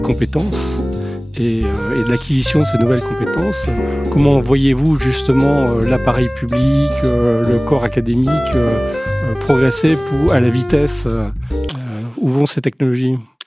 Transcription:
Already playing: A#1 D4 G4
0.00 A#4
0.11 C2, open hi-hat
0.38 snare
0.51 F#3 B3 E4 G#4, closed hi-hat
0.78 G3 C4 F4 A4, open hi-hat
0.92 G1, open hi-hat
1.34 closed hi-hat
1.60 C#2 G4
1.73 F1, open hi-hat
1.77 A#4
2.16 closed hi-hat
2.41 A#1
2.46 C5
2.55 G1, open hi-hat
2.60 E5
2.86 D5
2.97 G4, closed hi-hat
3.22 G3 C4 F4 A4 A#4, muted upright bass stroke
3.37 C2, open hi-hat
3.41 C5
3.63 F4, kick, ride
3.76 C#2 G#3 C#4 F#4 A#4
4.05 G3 C4 F4 A4, open hi-hat
4.18 G1, open hi-hat
4.59 closed hi-hat
4.85 open hi-hat
4.98 C2 G4, open hi-hat
5.29 A#4
5.39 G3 C4 F4 A4, closed hi-hat
5.67 open hi-hat
5.80 G1, open hi-hat
5.86 C5
6.21 C#2, closed hi-hat
6.48 D5, open hi-hat
6.62 C2, open hi-hat
6.90 snare
7.03 closed hi-hat
7.31 muted upright bass stroke
7.44 G1 A3 D4 G4 A#4, open hi-hat
7.85 closed hi-hat
8.12 open hi-hat
8.25 C2 G3 C4 F4 A4 E5, open hi-hat
8.52 D5, kick, ride
8.67 G3 C4 F4 A4
8.93 C5, muted upright bass stroke, open hi-hat
9.06 G1, open hi-hat
9.34 G4
9.47 A#4, closed hi-hat
9.73 A4, muted upright bass stroke, open hi-hat
9.87 F1 G4, snare, open hi-hat
10.14 kick
10.27 G2 F4, closed hi-hat
10.54 open hi-hat
10.69 G1, open hi-hat
11.09 closed hi-hat
11.36 B1
11.50 C2 D4 G4 A4 A#4, open hi-hat

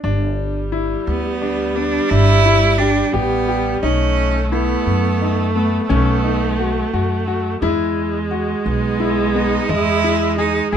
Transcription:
0.04 G1 G3 D4
0.72 E4
1.07 D2 B3
1.42 D4
1.75 B3 D4
2.10 G1 D4 E4
2.46 E4
2.78 D4 G4
3.13 A1 B3 G4
3.48 G4
3.82 B1 A3 C#4 D#4
4.51 B3 E4
4.86 F#2
5.22 D#4
5.54 A3 B3
5.89 B1 B3 C#4
6.24 D#4
6.59 F#4
6.93 F#2 F#4
7.27 F#4
7.61 E2 G#3 E4, frame drum
8.31 F#4, frame drum
8.66 B1 B3
9.00 E4
9.35 B3 D#4, frame drum
9.69 E2 E4 D#5, frame drum
10.04 E4
10.38 D#4 G#4, frame drum
10.72 B1 G#4

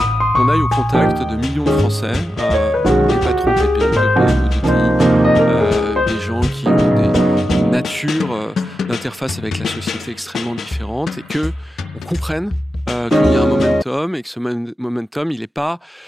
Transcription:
Already playing: D#6
0.00 A1
0.20 C6
0.35 A#1 C#6, brush sweep, kick
0.58 kick
0.71 G#5, snare, hi-hat pedal
0.94 F3 A#3 D#4 G4 G5
1.06 D#2, brush sweep, kick
1.42 snare, hi-hat pedal
1.66 D#3 G#3 C#4 G#4, snare
1.78 G#2, brush sweep, kick, snare
2.13 F#2, kick, snare, hi-hat pedal
2.37 D#5, muted upright bass stroke, snare
2.49 D#2, brush sweep, kick, snare
2.54 C#5
2.74 B4
2.85 B1 D#3 G#3 C#4 F#4, kick, snare, hi-hat pedal
2.89 G#4
3.08 G4, snare
3.21 D#2, brush sweep, kick, snare
3.25 F#4
3.32 C#2
3.44 A#1 G4
3.56 C#2, kick, snare, hi-hat pedal
3.61 G#4
3.79 A#4, snare
3.92 G#1, brush sweep, kick, snare
3.96 C5
4.16 C3 F3 A#3 D#4 F#4
4.27 C2, snare, hi-hat pedal
4.51 snare
4.63 C#2 C3 F3 A#3 D#4, brush sweep, kick, snare
4.68 C5
4.99 D#2 C3 F3 A#3 D#4, kick, snare, hi-hat pedal
5.24 D#5
5.35 F2 A#4, brush sweep, kick, snare
5.60 G#4
5.71 C#2, kick, snare, hi-hat pedal
5.96 C5
6.06 F#2, brush sweep, kick, snare
6.42 C#3, snare, hi-hat pedal
6.66 C#3 F#3 B3 D#4
6.78 B2, brush sweep, kick, snare
6.91 A2
7.02 F#2
7.14 F#2 C#3 F#3 B3 D#4, kick, snare, hi-hat pedal
7.37 snare
7.49 E2 C#3 F#3 B3 D#4, snare
7.85 snare, hi-hat pedal
8.08 snare
8.20 high tom
8.56 hi-hat pedal, high tom
8.79 high tom
8.92 snare
9.28 floor tom, hi-hat pedal
9.51 floor tom
9.65 snare
9.87 snare
9.99 hi-hat pedal
10.35 snare
10.58 snare
10.71 kick, hi-hat pedal
11.07 high tom
11.30 snare
11.43 kick, hi-hat pedal
11.78 floor tom
12.02 floor tom
12.14 kick, hi-hat pedal
12.51 kick
12.74 kick
12.88 snare, hi-hat pedal
13.11 D#3 G#3 C#4 D#4, snare
13.23 D#2 D#3 G#3 C#4 F4, brush sweep, kick, crash
13.59 E2 D#5, snare, hi-hat pedal

